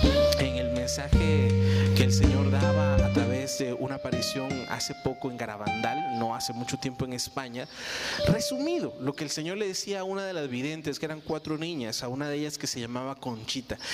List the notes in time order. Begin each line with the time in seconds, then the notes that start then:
Already playing: D#2
0.03 D5, kick, snare, ride
0.39 ride
0.76 ride
1.13 G2 A#4, kick, ride
1.50 ride
1.86 ride
2.23 D5, kick, snare, ride
2.60 C5, ride
2.97 D5, kick
3.16 snare
4.12 D#5
4.50 F5
5.66 G5
8.18 D5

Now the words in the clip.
en el mensaje que el Señor daba a través de una aparición hace poco en Garabandal, no hace mucho tiempo en España, resumido lo que el Señor le decía a una de las videntes, que eran cuatro niñas, a una de ellas que se llamaba Conchita.